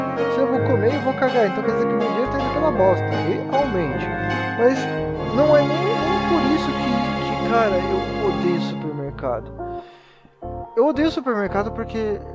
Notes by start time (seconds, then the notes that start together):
Already playing: F#2 C#3 C4 C#4 C5 C#5 D#5
0.00 D#4
0.16 A#3 C#4 A#4 C#5 D#5
0.35 D#4
0.53 G#1 G#2 D#3 D#4 C5 F#5
0.71 D#3
0.89 F#3 C4 F#4 G#4 C5 F#5
1.09 F#4
1.27 C4 G#4 C5 F#5
1.46 F#4
1.63 C#2 C#3 A#3 A#4 C#5 F5
1.82 G#3
2.00 G#3 C#4 G#4 C#5 F5
2.20 F4
2.38 F3 C#4 F4 G#4 C#5 F5
2.58 F4
2.74 G#1 G#2 D#3 D#4 C5 F#5
2.94 D#3
3.13 C4 G#4 F#5
3.33 F#4
3.52 F#3 C4 F#4 G#4 C5 F#5
3.73 F#4
3.91 G#1 G#2 F3 F4
4.11 D#3
4.30 C4 G#4 F#5
4.74 D#3 C4 D#4 G#4 C5 F#5
4.97 F#4
5.18 C#2 C#3 F3 C#4 F4 G#4 C#5 F5 G#5
5.26 C#4
5.33 F4
5.40 G#4
5.47 F5